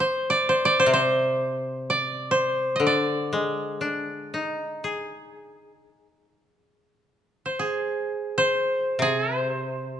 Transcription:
koto
Already playing: D5
0.00 C5
0.30 D5
0.49 C5
0.65 D5
0.80 C5
0.86 C3
0.93 C5
1.90 D5
2.31 C5
2.76 D#5
2.80 D3
2.87 D5
3.33 G#3
3.81 D4
4.34 D#4
4.84 G#4
7.46 C5
7.59 G#4
8.38 C5
8.99 C3 G#4
9.39 C5

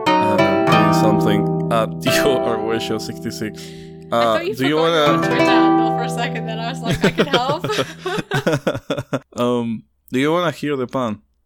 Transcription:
lute
0.06 F#2 F#3 D#4
0.38 G3 E4
0.67 E2 E3
0.72 G3 D#4
2.07 G3 E4
5.06 E2
5.22 G3
5.31 B3
5.39 E4
5.47 G4

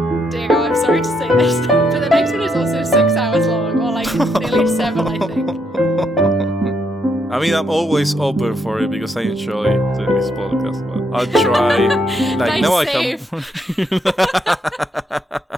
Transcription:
upright piano
Already playing: E2 G#4
0.10 E3
0.50 D4 A4
0.70 B4
0.88 E3 A4
1.30 B2 B4
1.69 E3 D5
2.11 D4 E5
2.55 E3
2.92 A2 D5
3.33 E3 C5
3.74 C4
4.14 E3
4.52 A3 B4
4.95 E3
5.36 C4
5.77 E3 C5
6.17 G2 D5
6.61 G3
7.04 C4
7.47 G3
7.92 D3
8.36 G3
8.80 C4
9.24 G3
9.64 C2 C5
10.07 G3 B4
10.52 C4
10.95 G3
11.35 G2 A4
11.58 F4
11.77 G3 G4
12.19 C4
12.61 G3

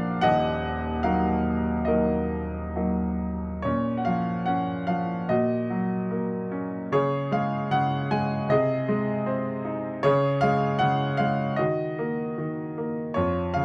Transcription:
grand piano
Already playing: A#1 A#2 F3 A#3 D4 D5 F5 F#5
0.21 D#1 D#2 D#5 F#5
1.03 F#3 A#3 D#4 A#4 F5
1.85 F#3 A#3 D#4 A#4 D#5
2.76 F#3 A#3 D#4
3.62 A#2 C#4 C#5
3.97 F#5
4.05 F3 F5
4.46 C#4 F#5
4.87 F3 F5
5.29 A#2 F#4 D#5
5.70 F#3
6.11 A#3
6.52 C#4
6.92 C#3 G#4 C#5
7.31 G#3 F5
7.71 C#3 F#5
8.11 G#3 G#5
8.49 C3 G#4 D#5
8.89 G#3
9.26 C4
9.65 D#4
10.03 C#3 G#4 C#5
10.41 G#3 F5
10.79 C#3 F#5
11.17 G#3 F5
11.56 D#3 F#4 D#5
11.99 A#3
12.38 D#3
12.78 A#3
13.14 F2 F4 C#5
13.54 C#3 F5

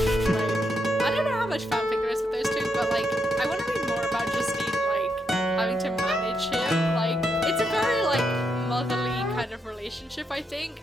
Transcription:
guzheng
Already playing: A2 A4
0.07 B4
0.25 C#5
0.33 C#5
0.39 C#5
0.49 C#5
0.55 C#5
0.62 C#5
0.70 C#5
0.76 C#5
0.85 C#5
1.00 B4
1.72 A4
2.44 C#5
2.51 C#5
2.60 C#5
2.65 C#5
2.74 C#5
2.82 C#5
2.91 C#5
2.98 C#5
3.04 C#5
3.12 C#5
3.17 C#5
3.24 C#5
3.31 C#5
3.37 C#5
3.44 C#5
3.51 C#5
3.59 C#5
3.67 C#5
3.75 C#5
3.83 C#5
3.88 C#5
3.96 C#5
4.03 C#5
4.12 C#5
4.19 C#5
4.27 C#5
4.34 C#5
4.40 C#5
4.48 C#5
4.54 C#5
4.60 C#5
4.67 C#5
4.73 C#5
5.29 F#3 F#5
5.72 E5
5.98 E5
6.53 F#5
6.58 B5 C#6
6.66 F#5 A5
6.70 E3 E5
7.23 E5
7.42 F#5
7.59 E5 C#6
7.66 B5
7.70 A5
7.74 E5 F#5
7.82 C#5
8.13 B2
8.18 B4
8.90 F#4
9.14 G4
9.26 G#4
9.38 A4

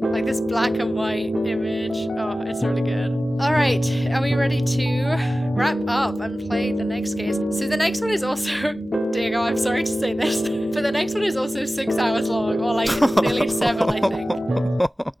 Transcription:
tine electric piano
Already playing: A3 E4 G4 B4 D5
0.02 A3 E4 G4 B4 C5
0.60 A3 E4 G4 B4 C5
1.34 A3 E4 G4 B4 D5
1.90 E5
2.10 F#5
2.27 G5
2.48 E5
2.61 B2 B3 D4 A4 C#5
3.56 B2 B3 D4 A4 C#5
4.30 B2 B3 D4 A4 C#5
4.86 A5
5.06 G#5
5.22 F#5
5.42 D5
5.56 G#3 D#4 F#4 A#4 B4
6.51 G#3 D#4 F#4 A#4 C#5
7.26 G#3 D#4 F#4 A#4 C#5
8.92 A3 E4 G4 B4 C5
9.49 A3 E4 G4 B4 C5
10.24 A3 E4 G4 B4 D5
11.87 A3 E4 G4 B4 D5
12.46 A3 E4 G4 B4 C5
13.20 A3 E4 G4 B4 D5
13.76 E5
13.95 G5
14.13 F#5
14.33 E5
14.48 B2 B3 A4 C#5 D5

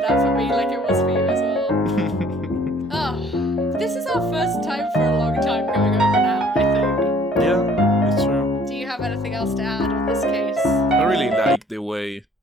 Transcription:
grand piano
0.08 C#2 C#3 B4 C#5 F5
0.35 G#5
0.49 B3 C#4 G#4 B4 C#5 F5
0.84 D#5
0.89 F#1 F#2 F#4 A#4 C#5
1.15 C#5
1.28 A#3 C#4 F#4 D#5
1.56 C#5
1.69 G#1 G#2 D#4 G#4 C5
2.12 F#1 F#2
2.50 F1 F2
2.93 D#1 D#2
3.33 F2 F3
3.58 C#5
3.74 G#3 C#4 D#5
4.08 A#4 D5 F5
4.14 A#1 A#2
4.39 F#5
4.53 G#3 A#3 D4
4.79 F5
4.95 D#2 D#3 D#5
5.22 F5
5.36 G3 A#3 C#4 C#5 D#5 G5
5.68 C5 D#5 G#5
5.75 G#1 G#2
6.00 A#5
6.14 F#3 G#3 C4 F#5
6.41 G#5
6.55 C#2 C#3 D#5
6.83 C5
6.98 F3 G#3 C#4 F4 G#4 C#5
7.31 F3 D#5
7.36 A#1 A#2 A#3 C#4 F4 A#4 C#5
7.68 D#5
7.77 G#1 G#2 G#3 C4 F#4 F5
8.02 D#5
8.17 C#2 C#3 F4 G#4 C#5
8.59 G#3 C#4 F4
8.99 G#1 G#2
9.40 C2 C3
9.79 C#2 C#3
10.08 A#4 C#5
10.22 G#3 C#4 F4 C5 D#5
10.56 C#5 E5
10.64 C#2 C#3
10.91 D#5 F#5
11.05 G3 A#3 E4
11.31 C#5 E5
11.46 C#3 F4 C#5 F5

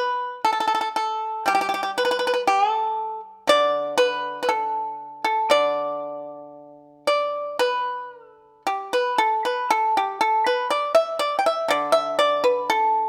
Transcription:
pipa
Already playing: B4
0.45 A4
0.53 A4
0.60 A4
0.68 A4
0.75 A4
0.81 A4
0.96 A4
1.46 G3 G4
1.55 G4
1.61 G4
1.69 G4
1.74 G4
1.83 G4
1.98 B4
2.05 B4
2.11 B4
2.19 B4
2.27 B4
2.34 B4
2.47 G4
2.69 A4
3.47 D3 D5
3.98 B4
4.43 B4
4.49 A4
5.24 A4
5.50 D3 D5
7.07 D5
7.59 B4
8.12 A#4
8.24 A4
8.67 G4
8.93 B4
9.18 A4
9.45 B4
9.71 A4
9.97 G4
10.21 A4
10.46 B4
10.70 D5
10.95 E5
11.19 D5
11.39 G5
11.46 E5
11.68 D3 D5
11.92 E5
12.19 D5
12.44 B4
12.70 A4

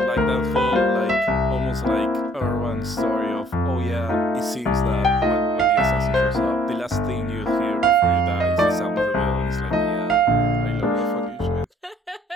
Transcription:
grand piano
0.00 C5
0.16 D2 A#4
0.56 B4
0.72 G3 A#3 F4 C5
1.09 E5
1.28 C2
1.84 A#3 C4 E4
2.41 G1
2.97 A#3 C4 E4
3.52 F2
4.09 A3 D#4 F4
4.66 C2
5.05 G5
5.22 A3 D#4 F4 D#5
5.60 F5
5.77 C2 E5
6.14 C5
6.35 A#3 C4 E4
6.91 G1
7.46 A#3 C4 E4
7.83 F5
8.02 F2
8.40 D#5
8.58 F3 A3 D#4 D5
8.97 C5
9.14 C2
9.70 F3 A3 D#4 D#5
10.10 F5
10.27 A#1 D3
10.83 G#3 A#3 D4
11.39 F1

